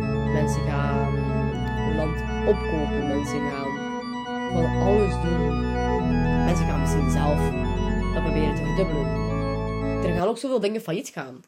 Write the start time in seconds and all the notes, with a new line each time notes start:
0.01 C#2 C#3 E5
0.14 A5
0.26 A3 B5
0.40 A5
0.52 C#6
0.65 A5
0.78 A3 E5
0.91 A4
1.03 C#6
1.16 A5
1.28 A3 E5
1.40 A4
1.52 B1 B2 F#5
1.65 A5
1.77 A3 B5
1.89 A5
2.01 D6
2.15 A5
2.27 A3 F#5
2.41 A4
2.53 D6
2.64 A5
2.76 A3 F#5
2.88 A4
3.01 D2 D3 F#5
3.13 B5
3.26 B3 C#6
3.38 B5
3.51 D6
3.64 B5
3.76 B3 F#5
3.89 B4
4.01 D6
4.13 B5
4.25 B3 F#5
4.38 B4
4.48 B1 B2 F#5
4.61 A5
4.73 B3 B5
4.86 A5
4.98 D#6
5.11 A5
5.24 B3 F#5
5.37 A4
5.50 D#6
5.63 A5
5.74 B3 F#5
5.87 A4
5.99 E1 E2 E5
6.11 G#5
6.25 B3 A5
6.37 G#5
6.50 D6
6.62 G#5
6.75 B3 E5
6.87 G#4
7.00 D6
7.12 G#5
7.25 B3 E5
7.37 G#4
7.51 F#1 F#2 E5
7.64 A5
7.76 A3 B5
7.89 A5
8.02 C#6
8.13 A5
8.25 A3 E5
8.40 A4
8.51 E1 E2 E5
8.64 B5
8.76 C#6
8.89 B5
9.02 A1 A2 E5
9.16 C#6
9.29 C#4 D6
9.42 C#6
9.54 A5
9.67 C#6
9.81 C#4 E5
9.94 C#5
10.07 A5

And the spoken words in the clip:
Mensen gaan land opkopen. Mensen gaan van alles doen. Mensen gaan misschien zelf dat proberen te verdubbelen. Er gaan ook zoveel dingen failliet gaan.